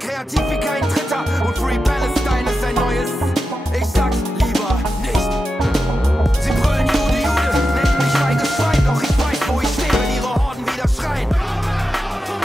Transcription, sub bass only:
0.37 F#1
0.81 F#2
1.26 F2
1.56 A#1
1.86 G#1
2.16 A#1
2.46 F#1
2.76 F1
3.21 F2
3.65 D#2
3.95 A#1
4.40 G#1
4.70 A#1
4.85 F1
5.00 E1
5.15 D#1
5.59 D#2
6.03 C#2
6.34 F#1
6.64 F1
6.93 F#1
7.24 D2
7.53 C#2
7.99 C#3
8.13 C#3
8.59 G#2
8.73 C#3
9.19 C#2
9.48 D2
9.63 G#1
9.78 G1
9.93 F#1

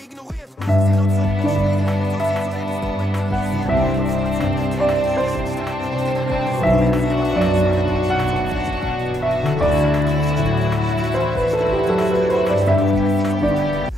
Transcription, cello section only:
0.68 G2
1.44 G2
2.19 G2
2.94 G2
3.68 C3
4.43 C3
5.16 C3
5.90 C3
6.62 B2
7.36 B2
8.10 B2
8.84 B2
9.60 D3
10.38 F#3
11.14 E3
11.90 F#3
12.67 G2

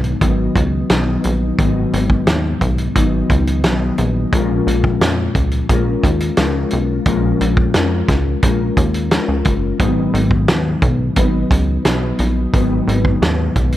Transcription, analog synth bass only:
Already playing: B1
0.21 G#1
0.56 C#2
0.90 B1
1.25 A#1
1.59 G#1
1.93 G#1
2.27 D#2
2.61 B1
2.96 G#1
3.30 C#2
3.64 B1
3.98 A#1
4.33 A#1
4.67 A#1
5.01 F2
5.35 C#2
5.69 A#1
6.04 D#2
6.38 C#2
6.73 B1
7.06 A#1
7.41 A#1
7.76 F2
8.09 C#2
8.43 A#1
8.77 D#2
9.29 C#2
9.46 F#1
9.80 G#1
10.14 G#1
10.48 D#2
10.82 B1
11.16 G#1
11.51 C#2
11.85 B1
12.20 A#1
12.54 G#1
12.87 G#1
13.22 D#2
13.56 B1

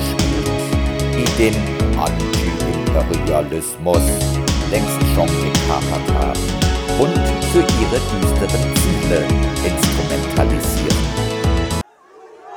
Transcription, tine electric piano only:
Already playing: C#3 C#4 E4 G#4 D#5
0.46 C#3 C#4 E4 G#4 D#5
1.80 A2 B3 E4 A4 E5
2.60 B2 B3 E4 F#4 E5
3.94 C#3 C#4 E4 G#4 D#5
4.74 C#3 C#4 E4 G#4 D#5
6.08 F#3 C#4 F#4 A4 F#5
6.89 F#3 C#4 F#4 A4 F#5
8.22 C#3 C#4 E4 G#4 D#5
9.03 C#3 C#4 E4 G#4 D#5
10.37 A2 B3 E4 A4 E5
11.17 A2 B3 E4 A4 E5

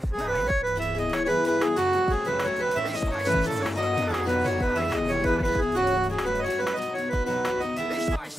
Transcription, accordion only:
0.13 G#4
0.27 B4
0.48 C#5
0.63 B4
0.79 E5
0.99 D#5
1.13 C#5
1.24 B4 C#5
1.46 B4
1.60 G#4
1.76 F#4
2.11 G#4
2.26 B4
2.44 C#5
2.60 B4
2.76 E5
2.94 D#5
3.11 C#5
3.26 B4
3.46 A4
3.61 C#5
3.76 D#5
4.07 G#4 A4
4.27 B4
4.45 C#5
4.61 B4
4.76 E5
4.95 D#5
5.09 C#5
5.24 B4
5.43 B4
5.58 G#4
5.75 F#4
6.11 G#4
6.25 B4
6.39 C#5 D#5
6.59 B4
6.73 D#5
6.94 C#5
7.09 B4
7.25 B4
7.60 D#5
7.77 E5
8.11 G#4

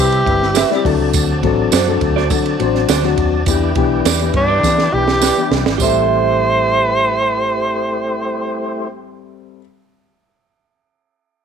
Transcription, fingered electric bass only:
Already playing: C3
0.26 G1
0.85 D2
0.99 C#2
1.14 D2
1.43 A1
1.73 F#2
2.01 D2
2.30 D3
2.60 A1
2.89 D2
3.18 D#2
3.47 E2
3.75 B1
4.05 E2
4.34 G2
4.63 E3
4.93 B1
5.51 C2
5.66 G#1
5.80 A1

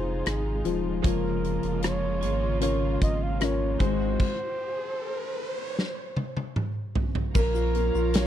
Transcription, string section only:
Already playing: C3 G#3 D#4 F4
1.04 C#3 A#3 F4
3.80 D#3 G#3 C4 F#4
7.33 A#4 C#5 F5 A#5

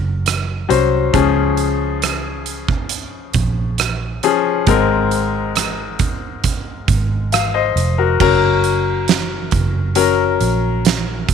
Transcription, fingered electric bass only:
Already playing: F#1
0.70 C2
1.14 C#2
3.34 A#1
4.67 G#1
6.88 G#1
7.76 F1
8.21 F#1
9.53 F#1
10.41 A#1

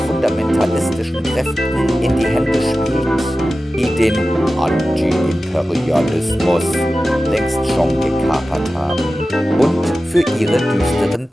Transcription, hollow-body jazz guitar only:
0.48 G3 C4 E4
0.80 G3 C4 E4
1.77 G3 C4 E4
2.09 G3 C4 E4
3.06 G3 C4 E4
3.39 D3 F3 C4 E4
4.34 D3 F3 C4 E4
4.66 D#3 A3 C4 F#4
5.10 D#3 A3 C4 F#4
5.95 G3 C4 E4
6.40 G3 C4 E4
8.23 G3 C4 E4
8.54 D#3 A3 C4
9.51 D#3 A3 C4
9.83 E3 B3 D4 G#4
10.47 E3 B3 D4 G#4
10.80 E3 B3 D4 G#4

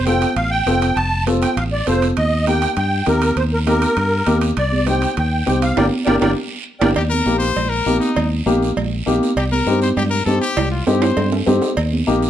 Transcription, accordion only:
0.06 G5
0.36 F5
0.51 G5
0.96 A5
1.42 G5
1.57 F5
1.72 D5
1.88 C5
2.18 D#5
2.48 G5
2.78 G5
3.08 A#4
3.37 C5
3.53 A#4
3.67 A#4
4.58 D5
4.88 G5
5.18 G5
5.63 F5
5.76 A#4 D5 G5
6.05 A#4 D5 G5
6.21 A#4 D5 G5
6.80 A#4 D5 G5

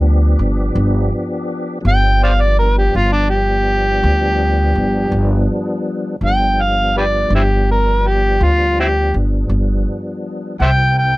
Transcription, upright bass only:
Already playing: D2
0.39 G1
0.75 G1
1.85 G1
2.95 G1
4.03 D2
4.75 G1
5.12 G1
6.21 G1
7.30 G1
8.41 D2
9.14 G1
9.49 G1
10.60 C2

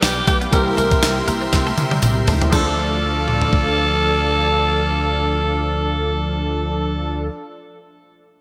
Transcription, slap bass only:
0.02 B1
0.27 B1
0.53 C2
0.77 C2
1.02 C2
1.28 C2
1.53 C2
1.78 C3
2.02 C2
2.27 C#2
2.53 D2

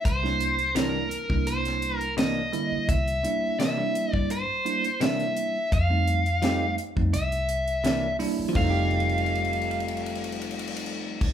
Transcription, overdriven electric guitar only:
0.05 C5
0.76 A#4
1.47 C5
1.97 A#4
2.18 D#5
2.89 E5
3.60 E5
4.14 D5
4.31 C5
5.02 E5
5.73 F5
7.14 E5
8.56 F5

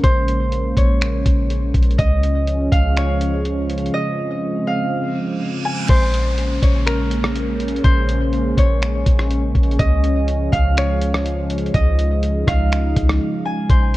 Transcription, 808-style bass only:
0.04 A#1
0.77 A#1
1.26 A#1
1.74 A#1
1.99 C#2
2.72 C#2
5.89 A#1
6.62 A#1
7.84 A#1
8.57 A#1
9.06 A#1
9.55 A#1
9.79 C#2
10.52 C#2
11.74 C#2
12.48 C#2
12.96 C#2
13.70 A#1

